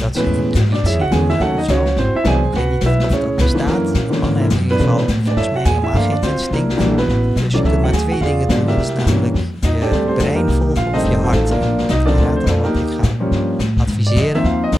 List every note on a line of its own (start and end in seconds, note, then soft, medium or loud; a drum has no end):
0.00 0.12 B1 medium
0.15 0.52 A2 medium
0.15 0.53 E3 soft
0.15 0.53 G#3 medium
0.15 0.53 B3 soft
0.15 0.53 C#4 medium
0.15 0.53 E4 medium
0.15 0.53 G#4 medium
0.15 0.53 B4 medium
0.15 muted upright bass stroke soft
0.15 snare medium
0.15 ride medium
0.26 0.54 E2 medium
0.26 brush sweep soft
0.55 0.82 G#2 medium
0.55 kick soft
0.55 snare medium
0.55 hi-hat pedal medium
0.65 snare soft
0.72 0.83 D4 medium
0.72 0.84 D5 medium
0.72 snare soft
0.83 0.94 F#2 medium
0.83 1.01 E4 medium
0.83 1.01 G#4 medium
0.83 1.01 C#5 medium
0.83 1.01 E5 medium
0.83 brush sweep soft
0.83 kick soft
0.83 snare soft
0.94 1.02 E2 medium
1.01 1.11 C#2 medium
1.01 1.11 F#4 medium
1.01 1.12 F#5 loud
1.11 1.39 E2 medium
1.11 1.27 E3 medium
1.11 1.28 G#3 medium
1.11 1.28 B3 medium
1.11 1.28 C#4 medium
1.11 1.29 G#4 medium
1.11 1.30 G#5 medium
1.11 kick soft
1.11 snare medium
1.11 hi-hat pedal soft
1.29 1.39 E4 medium
1.29 1.40 E5 medium
1.29 snare soft
1.40 1.67 D#2 medium
1.40 1.56 D#3 medium
1.40 1.56 F#3 medium
1.40 1.56 A3 medium
1.40 1.57 C#4 medium
1.40 1.57 F#4 medium
1.40 1.57 A4 medium
1.40 1.57 C#5 medium
1.40 1.57 F#5 medium
1.40 brush sweep soft
1.40 kick soft
1.40 snare soft
1.58 1.68 D#4 medium
1.58 1.69 D#5 medium
1.68 1.96 C#2 medium
1.68 1.96 C#4 medium
1.68 1.96 F#4 medium
1.68 1.96 C#5 medium
1.68 kick soft
1.68 snare medium
1.68 hi-hat pedal medium
1.85 snare soft
1.96 2.13 G#1 medium
1.96 2.14 C4 medium
1.96 2.14 E4 medium
1.96 2.14 F#4 medium
1.96 2.16 C5 medium
1.96 brush sweep soft
1.96 kick soft
1.96 snare soft
2.14 2.25 E4 medium
2.14 2.26 E5 medium
2.14 muted upright bass stroke soft
2.24 2.52 C2 medium
2.24 2.40 E3 medium
2.24 2.40 F#3 medium
2.24 2.41 B3 medium
2.24 2.41 D4 medium
2.24 2.52 G#4 medium
2.24 2.53 C5 medium
2.24 2.53 G#5 loud
2.24 kick soft
2.24 snare medium
2.24 hi-hat pedal soft
2.53 2.81 C#2 medium
2.53 2.81 F#4 medium
2.53 2.81 B4 medium
2.53 2.81 F#5 medium
2.53 brush sweep soft
2.53 kick soft
2.53 snare soft
2.81 3.09 B1 medium
2.81 kick soft
2.81 snare medium
2.81 hi-hat pedal medium
2.85 3.11 E4 medium
2.85 3.10 B4 medium
2.85 3.11 E5 medium
3.00 snare soft
3.10 3.37 D2 medium
3.10 3.38 C#4 medium
3.10 3.38 E4 medium
3.10 3.38 G#4 medium
3.10 3.38 C#5 medium
3.10 brush sweep soft
3.10 kick soft
3.10 snare soft
3.38 3.55 C#2 medium
3.38 3.66 B3 medium
3.38 3.66 E4 medium
3.38 3.69 B4 medium
3.38 kick soft
3.38 snare medium
3.38 hi-hat pedal medium
3.53 3.92 D3 medium
3.53 3.93 E3 medium
3.53 3.68 A#3 medium
3.53 3.68 C#4 medium
3.53 muted upright bass stroke soft
3.53 snare soft
3.67 3.94 F#2 medium
3.67 4.09 A#3 medium
3.67 4.09 C#4 medium
3.67 4.40 E4 medium
3.67 4.49 A#4 medium
3.67 brush sweep soft
3.67 kick soft
3.67 snare soft
3.94 4.22 A#2 medium
3.94 kick soft
3.94 snare medium
3.94 hi-hat pedal medium
4.10 4.38 D3 medium
4.10 4.38 E3 medium
4.10 4.38 A#3 medium
4.10 4.38 C#4 medium
4.10 snare soft
4.22 4.50 G#2 medium
4.22 brush sweep medium
4.22 kick soft
4.22 snare soft
4.40 4.50 D3 medium
4.40 4.50 E3 medium
4.40 4.50 A#3 medium
4.40 4.51 E4 medium
4.50 4.79 F#2 medium
4.50 kick soft
4.50 snare medium
4.50 hi-hat pedal medium
4.69 5.07 B3 medium
4.69 5.07 D4 medium
4.69 5.07 E4 medium
4.69 5.07 B4 loud
4.69 snare soft
4.79 5.07 B2 medium
4.79 4.96 D3 medium
4.79 4.96 E3 medium
4.79 4.96 A3 medium
4.79 4.96 C#4 medium
4.79 brush sweep soft
4.79 kick soft
4.79 snare soft
4.97 snare medium
5.08 5.36 A2 medium
5.08 kick soft
5.08 snare medium
5.08 hi-hat pedal medium
5.25 5.37 D4 medium
5.25 5.38 D5 medium
5.25 snare soft
5.36 5.64 F#2 medium
5.36 5.53 E4 medium
5.36 5.53 A4 medium
5.36 5.53 C#5 medium
5.36 5.54 E5 medium
5.36 brush sweep soft
5.36 kick soft
5.36 snare soft
5.55 5.65 F#4 medium
5.55 5.67 F#5 medium
5.65 5.93 E2 loud
5.65 5.82 G#4 medium
5.65 5.84 G#5 medium
5.65 kick soft
5.65 snare medium
5.65 hi-hat pedal medium
5.83 5.93 E4 medium
5.83 5.95 E5 medium
5.93 6.21 G2 medium
5.93 6.10 F3 medium
5.93 6.10 A3 medium
5.93 6.10 A#3 soft
5.93 6.10 D4 medium
5.93 6.11 F4 medium
5.93 6.11 A#4 medium
5.93 6.11 D5 medium
5.93 6.13 F5 medium
5.93 brush sweep soft
5.93 kick soft
5.93 snare soft
6.12 6.22 D4 medium
6.12 6.23 D5 medium
6.22 6.39 D2 medium
6.22 6.49 C4 medium
6.22 6.49 F4 medium
6.22 6.49 C5 medium
6.22 kick soft
6.22 snare medium
6.22 hi-hat pedal medium
6.40 muted upright bass stroke soft
6.40 snare soft
6.51 6.78 C2 medium
6.51 6.76 A#3 soft
6.51 6.77 D4 medium
6.51 6.87 E4 medium
6.51 6.90 A#4 medium
6.51 brush sweep soft
6.51 kick soft
6.51 snare soft
6.69 snare soft
6.77 7.06 A#1 medium
6.77 6.94 E3 medium
6.77 6.94 G3 medium
6.77 6.94 A#3 medium
6.77 6.95 D4 medium
6.77 kick soft
6.77 snare medium
6.77 hi-hat pedal medium
6.89 6.97 A4 medium
6.97 7.34 B3 medium
6.97 7.34 E4 medium
6.97 7.34 F#4 medium
6.97 7.34 B4 medium
6.97 snare medium
7.07 7.35 A1 medium
7.07 brush sweep soft
7.07 kick soft
7.07 snare soft
7.36 7.63 B1 medium
7.36 kick soft
7.36 snare medium
7.36 hi-hat pedal medium
7.54 7.90 E3 medium
7.54 7.91 F#3 medium
7.54 7.91 A3 medium
7.54 7.91 C#4 medium
7.54 7.59 D4 medium
7.54 7.59 D5 medium
7.64 7.91 C#2 medium
7.64 7.81 E4 medium
7.64 7.82 A4 medium
7.64 7.82 C#5 medium
7.64 7.81 E5 medium
7.64 brush sweep soft
7.64 kick soft
7.64 snare soft
7.84 7.93 F#4 medium
7.84 7.93 F#5 medium
7.92 8.20 D2 medium
7.92 8.10 G#4 medium
7.92 8.11 G#5 medium
7.92 kick soft
7.92 snare medium
7.92 hi-hat pedal medium
8.11 8.21 F#4 medium
8.11 8.21 F#5 medium
8.20 8.48 E2 medium
8.20 8.48 F4 medium
8.20 8.48 G#4 medium
8.20 8.48 D5 medium
8.20 8.47 F5 medium
8.20 brush sweep soft
8.20 kick soft
8.20 snare soft
8.48 8.77 G#2 medium
8.48 8.77 F3 medium
8.48 8.77 G#3 medium
8.48 8.78 B3 medium
8.48 8.78 D4 medium
8.48 kick soft
8.48 snare medium
8.48 hi-hat pedal medium
8.67 9.04 E4 medium
8.67 9.04 G4 medium
8.67 9.04 A#4 medium
8.67 9.04 E5 medium
8.67 snare soft
8.77 9.05 C3 medium
8.77 brush sweep soft
8.77 kick soft
8.77 snare soft
8.88 snare soft
8.98 snare soft
9.06 9.33 G2 medium
9.06 9.35 E3 medium
9.06 9.35 G3 soft
9.06 9.35 A#3 medium
9.06 9.35 C#4 medium
9.06 kick soft
9.06 snare medium
9.06 hi-hat pedal medium
9.34 9.62 F2 medium
9.34 brush sweep soft
9.34 kick soft
9.34 snare soft
9.62 9.90 E2 medium
9.62 9.81 D#4 medium
9.62 9.81 D#5 medium
9.62 kick soft
9.62 snare medium
9.62 hi-hat pedal medium
9.80 10.07 D4 medium
9.80 10.07 G4 medium
9.80 10.07 A4 medium
9.80 10.08 D5 medium
9.80 snare soft
9.91 10.19 D2 medium
9.91 10.34 D3 medium
9.91 10.34 G3 soft
9.91 10.18 A3 medium
9.91 10.07 C4 medium
9.91 brush sweep soft
9.91 kick soft
9.91 snare soft
10.08 10.19 C4 medium
10.08 10.19 G4 medium
10.08 10.18 A4 medium
10.08 10.19 C5 medium
10.15 10.17 G#4 soft
10.19 10.47 F2 medium
10.19 10.37 A3 medium
10.19 10.37 D4 soft
10.19 10.37 F4 soft
10.19 10.37 A4 medium
10.19 kick soft
10.19 snare medium
10.19 hi-hat pedal medium
10.35 10.72 A#3 medium
10.35 10.73 D#4 medium
10.35 10.73 G4 medium
10.35 10.73 A#4 medium
10.48 10.75 C2 medium
10.48 brush sweep soft
10.48 kick soft
10.48 snare soft
10.75 11.04 A#1 medium
10.75 10.94 F4 medium
10.75 10.94 F5 loud
10.75 kick soft
10.75 snare medium
10.75 hi-hat pedal medium
10.93 11.31 D#3 medium
10.93 11.31 G3 medium
10.93 11.31 A3 medium
10.93 11.22 C4 medium
10.93 11.20 D#4 medium
10.93 11.20 A4 medium
10.93 11.20 C5 medium
10.93 11.20 D#5 medium
10.93 snare soft
11.04 11.32 F1 medium
11.04 brush sweep soft
11.04 kick soft
11.04 snare soft
11.24 11.33 C4 medium
11.24 11.32 F4 medium
11.24 11.32 A4 medium
11.24 11.33 C5 medium
11.32 11.60 A1 loud
11.32 11.50 A3 medium
11.32 11.50 D#4 medium
11.32 11.50 F4 medium
11.32 11.50 A4 medium
11.32 kick soft
11.32 snare medium
11.32 hi-hat pedal medium
11.50 11.87 A#3 medium
11.50 11.87 D4 medium
11.50 11.88 F4 medium
11.50 11.87 A#4 medium
11.50 snare soft
11.61 11.88 A#1 medium
11.61 brush sweep soft
11.61 kick soft
11.61 snare soft
11.79 snare soft
11.88 12.17 C2 medium
11.88 12.07 D#4 medium
11.88 12.07 D#5 medium
11.88 kick soft
11.88 snare medium
11.88 hi-hat pedal medium
12.06 12.44 D3 medium
12.06 12.44 F3 medium
12.06 12.44 A3 medium
12.06 12.35 C4 medium
12.06 12.33 D4 medium
12.06 12.33 A4 medium
12.06 12.33 A#4 medium
12.06 12.33 D5 loud
12.06 snare soft
12.18 12.45 D2 medium
12.18 brush sweep soft
12.18 kick soft
12.18 snare soft
12.36 12.47 C4 medium
12.36 12.46 C5 medium
12.46 12.74 F2 medium
12.46 12.65 A3 medium
12.46 12.65 D4 medium
12.46 12.65 F4 medium
12.46 12.64 A4 medium
12.46 kick soft
12.46 snare medium
12.46 hi-hat pedal medium
12.64 13.01 A#3 medium
12.64 13.01 D#4 medium
12.64 13.01 G4 medium
12.64 13.00 A#4 medium
12.64 snare soft
12.74 13.02 D#2 medium
12.74 brush sweep soft
12.74 kick soft
12.74 snare soft
13.03 13.30 A#2 medium
13.03 kick soft
13.03 snare medium
13.03 hi-hat pedal medium
13.20 13.57 F3 medium
13.20 13.58 G3 medium
13.20 13.58 A#3 medium
13.20 13.58 C#4 medium
13.31 13.58 G2 medium
13.31 brush sweep soft
13.31 kick soft
13.31 snare soft
13.59 13.87 A2 medium
13.59 kick soft
13.59 snare medium
13.59 hi-hat pedal medium
13.77 kick medium
13.77 snare soft
13.87 14.15 G#2 medium
13.87 brush sweep soft
13.87 kick soft
13.87 snare soft
14.07 14.17 D5 medium
14.16 14.43 F2 medium
14.16 14.34 D#5 medium
14.16 kick soft
14.16 snare medium
14.16 hi-hat pedal medium
14.34 14.70 D#3 medium
14.34 14.71 F3 medium
14.34 14.71 A#3 medium
14.34 14.72 C4 medium
14.34 14.45 E5 medium
14.34 snare soft
14.43 14.72 D#2 medium
14.43 14.62 F5 medium
14.43 brush sweep soft
14.43 kick soft
14.43 snare soft
14.64 14.73 D#5 medium
14.72 14.77 D2 medium
14.72 14.77 D#3 medium
14.72 14.77 F3 medium
14.72 14.77 A#3 medium
14.72 14.77 D4 medium
14.72 kick soft
14.72 snare medium
14.72 hi-hat pedal soft